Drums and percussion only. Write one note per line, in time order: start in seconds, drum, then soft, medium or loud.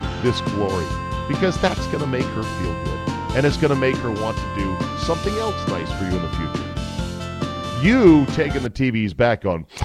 0.03 kick loud
0.03 crash medium
0.25 hi-hat pedal medium
0.25 open hi-hat medium
0.46 snare loud
0.46 hi-hat pedal medium
0.46 open hi-hat medium
0.68 hi-hat pedal medium
0.68 open hi-hat medium
0.90 kick medium
0.90 snare soft
0.90 hi-hat pedal medium
0.90 open hi-hat medium
1.12 kick medium
1.12 hi-hat pedal medium
1.12 open hi-hat medium
1.33 snare loud
1.33 hi-hat pedal medium
1.33 open hi-hat medium
1.55 kick loud
1.55 hi-hat pedal medium
1.55 open hi-hat medium
1.77 kick loud
1.77 hi-hat pedal medium
1.77 open hi-hat medium
1.99 hi-hat pedal medium
1.99 open hi-hat medium
2.20 snare loud
2.20 hi-hat pedal medium
2.20 open hi-hat medium
2.42 hi-hat pedal medium
2.42 open hi-hat medium
2.64 kick medium
2.64 hi-hat pedal medium
2.64 open hi-hat medium
2.85 kick medium
2.85 hi-hat pedal medium
2.85 open hi-hat medium
3.07 snare medium
3.07 hi-hat pedal medium
3.07 open hi-hat medium
3.29 kick medium
3.29 hi-hat pedal medium
3.29 open hi-hat medium
3.51 kick loud
3.51 hi-hat pedal medium
3.51 open hi-hat loud
3.72 hi-hat pedal medium
3.72 open hi-hat medium
3.93 snare loud
3.93 hi-hat pedal medium
3.93 open hi-hat medium
4.16 hi-hat pedal medium
4.16 open hi-hat medium
4.37 kick medium
4.37 snare soft
4.37 hi-hat pedal medium
4.37 open hi-hat medium
4.59 kick loud
4.59 hi-hat pedal medium
4.59 open hi-hat medium
4.80 snare medium
4.80 hi-hat pedal medium
4.80 open hi-hat medium
5.02 kick medium
5.02 hi-hat pedal medium
5.02 open hi-hat medium
5.23 kick loud
5.23 hi-hat pedal medium
5.23 open hi-hat loud
5.45 hi-hat pedal medium
5.45 open hi-hat medium
5.67 snare loud
5.67 hi-hat pedal medium
5.67 open hi-hat medium
5.89 kick medium
5.89 hi-hat pedal medium
5.89 open hi-hat medium
6.11 kick medium
6.11 snare soft
6.11 hi-hat pedal medium
6.11 open hi-hat medium
6.33 kick loud
6.33 hi-hat pedal medium
6.33 open hi-hat medium
6.54 snare medium
6.54 hi-hat pedal medium
6.54 open hi-hat medium
6.76 kick medium
6.76 hi-hat pedal medium
6.76 open hi-hat medium
6.99 kick loud
6.99 hi-hat pedal medium
6.99 open hi-hat loud
7.21 hi-hat pedal medium
7.21 open hi-hat medium
7.42 snare loud
7.42 hi-hat pedal medium
7.42 open hi-hat medium
7.63 hi-hat pedal medium
7.63 open hi-hat medium
7.85 kick medium
7.85 snare soft
7.85 hi-hat pedal medium
7.85 open hi-hat medium
8.07 kick medium
8.07 hi-hat pedal medium
8.07 open hi-hat medium
8.28 snare medium
8.28 hi-hat pedal medium
8.28 open hi-hat medium
8.50 kick medium
8.50 hi-hat pedal medium
8.50 open hi-hat medium